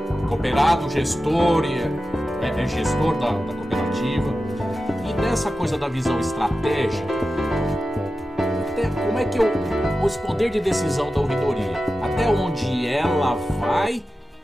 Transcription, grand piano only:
0.00 0.53 G3 medium
0.00 0.52 D4 medium
0.00 0.54 F#4 medium
0.00 0.53 A4 medium
0.00 0.53 A#4 medium
0.00 0.53 B4 medium
0.52 1.30 F#3 medium
0.52 1.31 D4 medium
0.52 1.31 E4 medium
0.52 1.31 A4 medium
1.39 2.04 F#3 medium
1.39 2.05 D4 medium
1.39 2.05 E4 medium
1.39 1.98 A4 medium
1.97 2.13 F#4 medium
1.97 2.13 B4 medium
2.13 2.26 F#4 medium
2.13 2.26 C5 medium
2.27 2.42 A4 medium
2.27 2.42 D5 medium
2.43 2.70 B4 medium
2.43 2.70 E5 medium
2.72 3.00 C5 medium
2.72 2.99 F#5 medium
2.84 3.63 A3 medium
2.84 3.63 B3 medium
2.84 3.64 D4 medium
2.84 3.64 F#4 medium
2.84 3.64 B4 medium
3.72 4.24 A3 medium
3.72 4.25 B3 medium
3.72 4.25 D4 medium
3.72 4.25 F#4 medium
3.72 4.25 B4 medium
4.60 4.75 E5 medium
4.60 4.75 A5 medium
4.76 4.88 B4 medium
4.76 4.88 F#5 medium
4.89 5.04 B4 medium
4.89 5.04 E5 medium
5.05 5.33 A4 medium
5.05 5.32 D5 medium
5.17 5.96 E4 medium
5.17 5.97 G4 medium
5.17 5.97 C5 medium
6.05 6.58 E4 medium
6.05 6.58 G4 medium
6.05 6.58 C5 loud
6.63 7.03 E4 medium
6.63 7.03 G4 medium
6.63 7.04 A4 medium
7.08 7.34 E4 medium
7.08 7.34 G4 medium
7.08 7.35 C5 loud
7.37 7.49 E4 medium
7.37 7.49 G4 medium
7.37 7.50 C5 loud
7.50 8.29 D4 medium
7.50 8.29 E4 medium
7.50 8.30 F#4 medium
7.50 8.30 A4 medium
7.50 8.30 E5 medium
8.38 8.90 D4 medium
8.38 8.91 E4 medium
8.38 8.91 F#4 medium
8.38 8.91 A4 medium
8.38 8.91 E5 loud
8.96 9.36 D4 medium
8.96 9.36 E4 medium
8.96 9.36 F#4 medium
8.96 9.36 A4 medium
8.96 9.37 E5 medium
9.41 9.67 D4 medium
9.41 9.67 E4 medium
9.41 9.67 F#4 medium
9.41 9.68 A4 medium
9.41 9.68 E5 loud
9.70 9.82 D4 medium
9.70 9.82 E4 medium
9.70 9.82 F#4 medium
9.70 9.83 A4 medium
9.70 9.83 E5 loud
9.83 10.62 F#4 medium
9.83 10.63 B4 medium
9.83 10.63 E5 loud
10.71 11.23 F#4 medium
10.71 11.24 B4 medium
10.71 11.24 E5 loud
11.29 11.69 F#4 medium
11.29 11.69 B4 medium
11.29 11.70 E5 medium
11.74 12.00 F#4 medium
11.74 12.00 B4 medium
11.74 12.01 E5 loud
12.03 12.15 F#4 medium
12.03 12.15 B4 medium
12.03 12.16 F#5 medium
12.16 12.95 D4 medium
12.16 12.96 F#4 medium
12.16 12.96 A4 medium
12.16 12.96 B4 medium
12.16 12.96 F#5 medium
13.04 13.57 D4 medium
13.04 13.57 F#4 medium
13.04 13.57 A4 medium
13.04 13.57 B4 medium
13.04 13.57 F#5 medium
13.62 13.88 D4 medium
13.62 13.88 F#4 medium
13.62 13.88 A4 medium
13.62 13.88 B4 medium
13.62 13.88 D5 medium

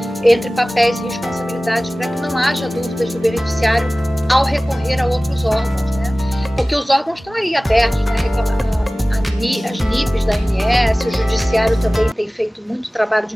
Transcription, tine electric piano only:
0.00 1.25 G3 loud
0.00 1.25 D4 medium
0.00 1.24 A4 loud
0.00 1.24 A#4 medium
0.00 0.84 F5 loud
0.70 0.83 D5 medium
0.70 0.83 A#5 medium
0.84 1.09 F5 medium
0.84 1.09 D6 medium
1.11 1.36 D5 medium
1.11 1.36 A#5 medium
1.23 1.87 F3 loud
1.23 1.88 C4 medium
1.23 1.88 G4 medium
1.23 1.88 A4 medium
1.23 1.88 E5 loud
2.03 2.89 F3 medium
2.03 2.89 C4 medium
2.03 2.89 G4 medium
2.03 2.89 A4 medium
2.03 2.90 D5 medium
3.37 3.69 D3 loud
3.37 3.69 A3 medium
3.37 3.70 F4 medium
3.37 3.70 C5 medium
3.37 3.70 E5 loud
3.78 4.52 D3 medium
3.78 4.53 A3 medium
3.78 4.53 F4 medium
3.78 4.53 C5 medium
3.78 4.53 E5 medium
4.71 5.36 D3 medium
4.71 5.36 A3 medium
4.71 5.36 F4 medium
4.71 5.36 C5 medium
4.71 5.36 G5 medium
5.51 6.16 C3 loud
5.51 6.16 G3 medium
5.51 6.16 D4 medium
5.51 6.05 A#4 loud
5.51 5.59 D5 medium
5.59 6.09 E5 loud
6.19 6.32 D5 medium
6.19 6.31 A#5 medium
6.32 6.45 A#4 medium
6.32 6.45 G5 medium
6.46 6.72 G4 medium
6.46 6.71 E5 medium
7.66 7.98 G3 loud
7.66 7.98 D4 loud
7.66 7.98 A4 loud
7.66 7.98 A#4 loud
7.66 7.99 F5 loud
8.06 8.92 G3 medium
8.06 8.92 D4 medium
8.06 8.92 A4 medium
8.06 8.92 A#4 medium
8.06 8.92 F5 medium
9.80 10.44 F3 loud
9.80 10.45 C4 loud
9.80 10.45 G4 loud
9.80 10.45 A4 loud
9.80 10.45 E5 loud
10.60 11.03 F3 medium
10.60 11.04 C4 medium
10.60 11.04 G4 medium
10.60 11.04 A4 medium
10.60 11.04 G5 loud
11.14 11.78 F3 medium
11.14 11.79 C4 medium
11.14 11.79 G4 medium
11.14 11.79 A4 medium
11.14 11.21 D#5 medium
11.22 11.40 E5 loud
11.41 11.91 E5 medium
11.94 12.12 D3 loud
11.94 12.12 D4 loud
11.94 12.12 F4 loud
11.94 12.12 C5 loud
11.94 12.12 E5 loud

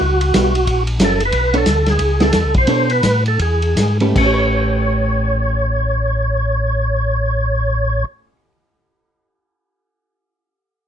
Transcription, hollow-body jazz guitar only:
0.34 0.52 G3 medium
0.34 0.53 B3 medium
0.34 0.53 E4 medium
1.00 1.18 F#3 medium
1.00 1.19 C#4 medium
1.00 1.19 E4 medium
1.00 1.19 A#4 medium
1.54 1.65 B3 medium
1.54 1.65 D4 medium
1.54 1.65 A4 medium
1.54 1.66 C#5 medium
2.21 2.32 B3 medium
2.21 2.32 E4 medium
2.21 2.33 G#4 medium
2.68 2.87 B3 medium
2.68 2.88 D4 medium
2.68 2.88 A4 medium
2.68 2.88 C#5 medium
4.01 4.07 A3 medium
4.01 4.17 C#4 medium
4.01 4.25 G4 medium
4.01 4.33 B4 medium
4.08 8.26 A3 medium
4.18 8.36 C#4 medium
4.26 8.44 G4 medium
4.34 8.52 B4 medium

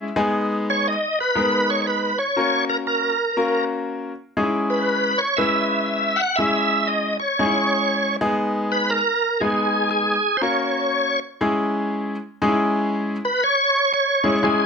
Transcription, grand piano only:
0.00 0.14 E5 medium
0.16 0.92 G#3 loud
0.16 0.92 B3 medium
0.16 0.92 D#4 medium
0.16 0.92 G#4 loud
0.16 0.34 G#5 medium
1.35 2.09 G#3 medium
1.35 2.09 B3 medium
1.35 2.09 D#4 medium
1.35 2.09 A#4 medium
2.36 3.10 A#3 medium
2.36 3.10 C#4 medium
2.36 3.10 F#4 medium
2.36 3.10 A#4 medium
3.37 4.11 A#3 medium
3.37 4.10 C#4 medium
3.37 4.10 F#4 medium
3.37 4.10 A#4 medium
4.37 5.10 G#3 medium
4.37 5.11 C#4 medium
4.37 4.45 D#4 medium
4.37 5.11 G#4 medium
4.43 5.14 E4 medium
5.38 6.11 G#3 medium
5.38 6.11 C#4 medium
5.38 6.12 E4 medium
5.38 6.11 B4 medium
6.39 7.12 G#3 medium
6.39 7.12 C#4 medium
6.39 7.12 E4 medium
6.39 7.12 G#4 medium
7.39 8.13 G#3 medium
7.39 8.12 C#4 medium
7.39 7.47 D#4 medium
7.39 8.13 G#4 medium
7.46 8.16 E4 medium
8.21 8.96 G#3 medium
8.21 8.96 B3 medium
8.21 8.96 D#4 medium
8.21 8.96 G#4 loud
9.41 10.14 G#3 medium
9.41 10.14 B3 medium
9.41 10.14 D#4 medium
9.41 10.14 G#4 medium
10.41 11.15 A#3 medium
10.41 11.14 C#4 medium
10.41 11.15 F#4 medium
10.41 11.15 A#4 medium
11.41 12.15 G#3 medium
11.41 12.15 C#4 medium
11.41 12.14 E4 medium
11.41 12.14 G#4 medium
12.42 13.15 G#3 medium
12.42 13.15 C#4 medium
12.42 12.49 D#4 medium
12.42 13.15 G#4 loud
12.48 13.18 E4 medium
14.24 14.37 G#3 medium
14.24 14.37 C#4 medium
14.24 14.37 E4 medium
14.24 14.37 G#4 medium
14.43 14.65 G#3 medium
14.43 14.65 C#4 medium
14.43 14.65 E4 medium
14.43 14.65 G#4 medium

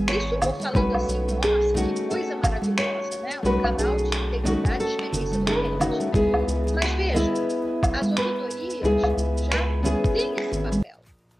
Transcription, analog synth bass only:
0.00 0.51 G#1 loud
0.75 0.89 B1 loud
0.94 1.04 B1 medium
1.08 1.86 B1 medium
2.43 2.57 A1 loud
3.44 3.58 B1 medium
3.64 3.74 B1 medium
3.78 4.56 B1 medium
5.13 5.91 F#1 loud
6.14 6.28 C#2 loud
6.33 6.43 C#2 medium
6.48 7.25 C#2 medium
7.83 7.96 B1 loud
8.83 8.97 C#2 medium
9.03 9.13 C#2 medium
9.17 9.95 C#2 loud
10.52 10.83 G#1 medium

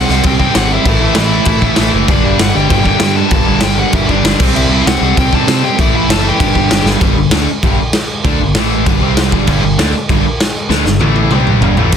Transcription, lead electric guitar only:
0.00 0.23 F#4 medium
0.00 0.26 F#5 medium
0.26 0.31 G4 medium
0.26 0.31 G5 loud
0.40 0.54 G4 medium
0.40 0.56 G5 loud
0.56 0.70 F#4 medium
0.56 0.72 F#5 loud
0.73 0.86 E4 medium
0.73 0.86 E5 loud
0.87 1.15 E4 medium
0.87 1.16 E5 loud
1.17 1.90 E4 medium
1.17 1.90 E5 medium
2.11 2.39 D4 medium
2.11 2.38 D5 loud
2.41 2.55 F#4 medium
2.41 2.55 F#5 medium
2.56 2.84 G4 medium
2.56 2.85 G5 loud
2.86 3.15 G4 medium
2.86 3.15 G5 loud
3.16 3.60 A4 medium
3.16 3.64 A5 loud
3.63 3.78 G4 medium
3.63 3.79 G5 medium
3.79 3.93 F#4 medium
3.79 3.94 F#5 medium
3.95 4.09 E4 medium
3.95 4.11 E5 loud
4.10 4.38 D4 medium
4.10 4.40 D5 medium
4.56 4.85 E4 medium
4.56 4.87 E5 loud
4.87 5.16 F#4 medium
4.87 5.15 F#5 medium
5.18 5.32 G4 medium
5.18 5.33 G5 medium
5.35 5.62 A4 medium
5.35 5.65 A5 loud
5.64 5.79 G4 medium
5.64 5.78 G5 loud
5.80 5.94 E4 medium
5.80 5.94 E5 medium
5.95 6.09 E4 medium
5.95 6.10 E5 medium
6.11 6.25 A4 medium
6.11 6.28 A5 medium
6.28 6.85 G4 medium
6.28 6.88 G5 medium

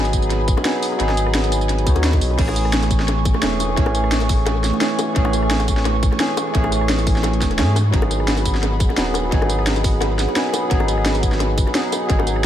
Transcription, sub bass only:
0.00 0.56 G#1 loud
1.00 1.88 G#1 loud
1.87 2.21 D#2 medium
2.21 2.37 B1 medium
2.39 3.33 A1 loud
3.43 3.76 E1 loud
3.77 4.72 A1 loud
5.16 6.10 A1 loud
6.55 7.43 A1 loud
7.42 7.60 E1 medium
7.59 7.92 G#2 medium
7.94 8.88 G#1 loud
8.98 9.31 D#1 medium
9.32 10.27 G#1 loud
10.71 11.65 G#1 loud
12.10 12.46 G#1 loud

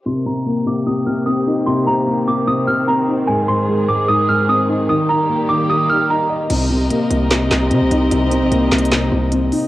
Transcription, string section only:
0.06 6.46 D#3 medium
0.06 3.25 A#3 medium
0.06 4.85 C4 medium
0.06 3.25 G4 medium
3.28 4.88 G#3 medium
3.28 4.88 G#4 medium
4.89 6.49 G3 medium
4.89 6.49 A#3 medium
4.89 6.49 G4 medium
6.50 9.68 C4 medium
6.50 9.68 G4 medium
6.50 9.68 A#4 medium
6.50 9.68 D#5 medium

